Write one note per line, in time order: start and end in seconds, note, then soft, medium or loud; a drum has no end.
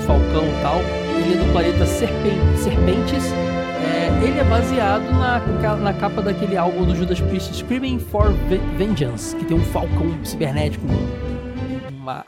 0.00 2.74 F3 medium
0.00 2.70 A3 medium
0.00 2.71 A4 medium
0.00 2.71 E5 medium
0.07 0.17 D2 medium
0.07 0.23 D2 loud
0.07 1.09 F3 loud
0.07 1.06 D4 loud
0.07 0.42 B4 loud
0.07 1.07 D5 loud
0.07 1.10 D5 loud
0.07 taiko loud
0.41 0.56 D2 medium
0.41 0.51 D2 medium
0.41 1.42 A4 loud
0.76 0.84 D2 medium
0.76 0.90 D2 medium
1.08 1.42 G3 loud
1.08 1.42 E4 loud
1.08 1.42 E5 loud
1.08 1.43 E5 loud
1.41 1.50 D2 loud
1.41 1.56 D2 loud
1.41 2.09 F3 loud
1.41 2.08 D4 loud
1.41 1.75 F4 medium
1.41 2.08 D5 loud
1.41 2.09 D5 loud
1.41 taiko medium
1.75 1.88 D2 medium
1.75 1.84 D2 medium
1.75 2.09 G4 medium
1.75 taiko low medium
2.08 2.17 D2 medium
2.08 2.22 D2 medium
2.08 2.74 D3 loud
2.08 2.74 A3 loud
2.08 2.42 A4 medium
2.08 2.75 A4 loud
2.08 2.76 A4 loud
2.41 2.55 D2 medium
2.41 2.50 D2 medium
2.41 2.75 B4 loud
2.41 taiko low medium
2.74 2.89 F1 loud
2.74 2.83 F2 loud
2.74 3.74 F3 loud
2.74 7.85 A3 loud
2.74 3.76 C4 loud
2.74 7.85 F4 loud
2.74 7.84 A4 loud
2.74 3.08 A4 loud
2.74 3.74 C5 loud
2.74 3.76 C5 loud
2.74 5.46 F5 loud
2.74 taiko loud
3.09 3.22 F1 medium
3.09 3.18 F2 medium
3.09 3.42 A4 medium
3.42 3.56 F1 medium
3.42 3.50 F2 medium
3.42 3.77 C5 medium
3.76 4.08 F3 medium
3.76 4.09 D4 loud
3.76 4.10 B4 medium
3.76 4.09 D5 loud
3.76 4.09 D5 medium
4.09 4.23 F1 medium
4.09 4.17 F2 loud
4.09 5.10 F3 medium
4.09 4.95 C4 loud
4.09 4.43 A4 medium
4.09 5.12 C5 loud
4.09 5.10 C5 loud
4.09 taiko medium
4.42 4.57 F1 medium
4.42 4.52 F2 medium
4.42 4.76 G4 medium
4.42 taiko low medium
4.77 4.91 F1 medium
4.77 4.86 F2 soft
4.77 5.12 A4 medium
5.11 5.26 F1 medium
5.11 5.20 F2 medium
5.11 5.46 C3 medium
5.11 5.46 A3 medium
5.11 5.46 A4 medium
5.11 5.47 C5 medium
5.11 taiko low medium
5.46 5.55 D2 medium
5.46 5.61 D2 medium
5.46 6.46 D3 loud
5.46 7.87 F3 medium
5.46 7.87 D4 medium
5.46 6.07 F4 medium
5.46 7.83 D5 medium
5.46 7.90 E5 medium
5.46 taiko medium
5.81 5.89 D2 medium
5.81 5.95 D2 soft
6.15 6.29 D2 soft
6.15 6.24 D2 soft
6.15 7.14 F4 medium
6.83 6.92 D2 medium
6.83 6.98 D2 medium
6.83 taiko medium
7.17 7.26 D2 medium
7.17 7.32 D2 soft
7.17 7.52 G4 medium
7.17 taiko low medium
7.52 7.66 D2 medium
7.52 7.61 D2 soft
7.52 8.21 F4 medium
7.86 8.00 D2 soft
7.86 7.94 D2 soft
7.86 taiko low medium
8.20 8.29 G1 medium
8.20 8.35 G1 medium
8.20 8.46 A3 medium
8.20 8.46 B3 medium
8.20 9.18 D4 medium
8.20 8.54 B4 medium
8.20 8.53 D5 medium
8.20 taiko medium
8.20 impact medium
8.55 8.63 G1 soft
8.55 8.69 G1 soft
8.55 8.65 B4 soft
8.55 8.65 D5 soft
8.55 8.64 G5 soft
8.89 9.02 G1 soft
8.89 8.97 G1 soft
8.89 8.97 B4 soft
8.89 8.97 G5 soft
8.89 8.98 A5 soft
9.22 9.55 E4 medium
9.22 9.56 E4 medium
9.55 9.69 G1 medium
9.55 9.64 G1 medium
9.55 9.79 A3 medium
9.55 9.79 B3 medium
9.55 10.23 D4 medium
9.55 9.88 B4 medium
9.55 9.87 D5 medium
9.55 taiko medium
9.89 9.97 G1 medium
9.89 10.03 G1 soft
9.89 9.98 B4 soft
9.89 9.98 D5 medium
9.89 9.97 G5 soft
9.89 taiko low soft
10.22 10.30 G1 soft
10.22 10.36 G1 medium
10.22 10.88 A3 medium
10.22 10.90 A3 medium
10.22 10.33 B4 soft
10.22 10.33 G5 medium
10.22 10.30 A5 medium
10.56 10.64 G1 medium
10.56 10.69 G1 medium
10.56 10.65 B4 medium
10.56 10.65 D5 medium
10.56 10.65 G5 medium
10.56 taiko low soft
10.88 10.97 G1 medium
10.88 11.03 G1 medium
10.88 11.13 A3 medium
10.88 11.56 B3 medium
10.88 11.55 B3 medium
10.88 11.13 B3 medium
10.88 11.21 B4 medium
10.88 11.20 D5 medium
10.88 taiko loud
11.22 11.36 G1 soft
11.22 11.31 G1 medium
11.22 11.32 B4 soft
11.22 11.32 D5 soft
11.22 11.31 G5 medium
11.55 11.69 G1 soft
11.55 11.65 G1 medium
11.55 11.89 C4 medium
11.55 11.64 B4 medium
11.55 11.64 G5 medium
11.55 11.65 A5 soft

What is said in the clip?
falcão e tal. Ele é do planeta Serpen Serpentes. É, ele é baseado na, na capa daquele álbum do Judas Priest, Screaming for Ve- Vengeance, que tem um falcão cibernético, um- um- uma,